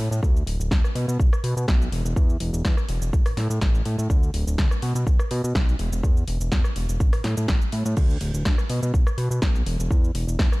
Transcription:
0.11 A2, cabasa
0.23 D2, kick, cabasa
0.37 cabasa
0.47 D1, open hi-hat
0.60 D1, cabasa
0.71 D2, kick, snare, cabasa
0.84 cross-stick, cabasa
0.95 B2, open hi-hat
1.08 B2, cabasa
1.20 B1, kick, cabasa
1.33 cross-stick, cabasa
1.44 B2, open hi-hat
1.57 B2, cabasa
1.68 B1, kick, snare, cabasa
1.82 cabasa
1.92 E1, open hi-hat
2.05 E1, cabasa
2.16 E2, kick, cabasa
2.30 cabasa
2.40 E1, open hi-hat
2.53 E1, cabasa
2.65 E2, kick, snare, cabasa
2.77 cross-stick, cabasa
2.89 E1, open hi-hat
3.02 E1, cabasa
3.13 A1, kick, cabasa
3.26 A2, cross-stick, open hi-hat, cabasa
3.37 A2, snare, open hi-hat
3.50 A2, cabasa
3.61 A1, kick, snare, cabasa
3.75 cabasa
3.85 A2, open hi-hat
3.98 A2, cabasa
4.10 D2, kick, cabasa
4.23 cabasa
4.34 D1, open hi-hat
4.47 D1, cabasa
4.58 D2, kick, snare, cabasa
4.71 cross-stick, cabasa
4.82 B2, open hi-hat
4.95 B2, cabasa
5.07 B1, kick, cabasa
5.19 cross-stick, cabasa
5.31 B2, open hi-hat
5.44 B2, cabasa
5.55 B1, kick, snare, cabasa
5.69 cabasa
5.79 E1, open hi-hat
5.92 E1, cabasa
6.03 E2, kick, cabasa
6.17 cabasa
6.28 E1, open hi-hat
6.41 E1, cabasa
6.52 E2, kick, snare, cabasa
6.64 cross-stick, cabasa
6.76 E1, open hi-hat
6.89 E1, cabasa
7.00 A1, kick, cabasa
7.13 A2, cross-stick, open hi-hat, cabasa
7.24 A2, snare, open hi-hat
7.37 A2, cabasa
7.48 A1, kick, snare, cabasa
7.62 cabasa
7.72 A2, open hi-hat
7.86 A2, cabasa
7.97 D2, kick, crash, cabasa
8.10 cabasa
8.21 D1, open hi-hat
8.34 D1, cabasa
8.45 D2, kick, snare, cabasa
8.58 cross-stick, cabasa
8.70 B2, open hi-hat
8.83 B2, cabasa
8.94 B1, kick, cabasa
9.07 cross-stick, cabasa
9.18 B2, open hi-hat
9.31 B2, cabasa
9.42 B1, kick, snare, cabasa
9.56 cabasa
9.66 E1, open hi-hat
9.79 E1, cabasa
9.90 E2, kick, cabasa
10.04 cabasa
10.15 E1, open hi-hat
10.27 E1, cabasa
10.39 E2, kick, snare, cabasa
10.52 cross-stick, cabasa

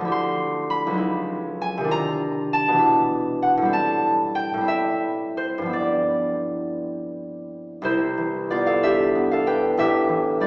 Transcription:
Already playing: D2 C#4 B4 F#5 G#5 A5 B5
0.01 F3
0.05 E4 G4
0.12 C6
0.70 B5
0.87 C#2 F#3
0.94 D#4 E4
1.62 G#5
1.77 C3 D#3
1.84 D4 F4
1.91 A#5
2.53 A5
2.68 B2 E3
2.75 D4
2.79 E4
3.42 F#5
3.57 A2
3.62 G3 C4
3.69 E4
3.73 A5
4.35 G5
4.54 A2
4.58 G3 C4
4.65 E4 E5
5.37 C5
5.58 G2 F3
5.66 B3 E4
5.73 D5
7.82 C2 C3 E4 C5
8.18 E3
8.50 B3 F4 D5
8.66 A4 F5
8.83 D4 G4 E5
9.15 B3
9.31 A4 F5
9.46 D4 B4 G5
9.77 A1 A2 G4 E5
10.09 E3
10.40 G3 F4 D5

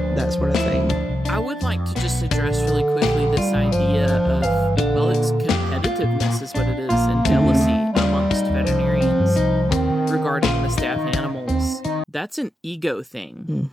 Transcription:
Already playing: D2 F3 D4
0.20 closed hi-hat
0.37 D2
0.54 E4, snare, closed hi-hat
0.72 D2
0.89 D4, kick, closed hi-hat
1.08 C2
1.25 D4, closed hi-hat
1.61 F2, closed hi-hat
1.95 B1 B3, snare, closed hi-hat
2.31 A#1 D3 D4, kick, closed hi-hat
2.49 A#1
2.67 closed hi-hat
3.02 A#1 G4, snare, closed hi-hat
3.37 G3 F4, kick, closed hi-hat
3.54 A#1
3.72 G1 F3, closed hi-hat
4.07 D4, closed hi-hat
4.25 D2
4.42 G1 E3 F5, closed hi-hat
4.77 A#1 D3 D4, kick, closed hi-hat
4.96 A#2
5.14 closed hi-hat
5.49 F2 G4, snare, closed hi-hat
5.84 F4, kick, closed hi-hat
6.03 A#2
6.20 A#2, snare, closed hi-hat
6.54 A#1 D4, closed hi-hat
6.89 A#1 A#3 F4, closed hi-hat
7.25 D#2 A3 C4, kick, closed hi-hat
7.43 D#2
7.61 closed hi-hat
7.92 D#2 G3 F4
7.97 snare, closed hi-hat
8.30 D#4, kick, closed hi-hat
8.49 D#2
8.65 C2 F3, closed hi-hat
9.01 C4, closed hi-hat
9.19 G2
9.36 C2 D#4, closed hi-hat
9.70 D#2 D#3 C4, kick, closed hi-hat
9.90 D#3
10.07 closed hi-hat
10.42 A#1 F4, snare, closed hi-hat
10.77 D#4, kick, closed hi-hat
10.96 D#3
11.13 D#3, kick, closed hi-hat
11.48 D#2 C4, closed hi-hat
11.84 D#3 D#4, closed hi-hat

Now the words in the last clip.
that sort of thing. I would like to just address really quickly this idea of, well, it's competitiveness is what it is, and jealousy amongst veterinarians regarding the staff animals. That's an ego thing.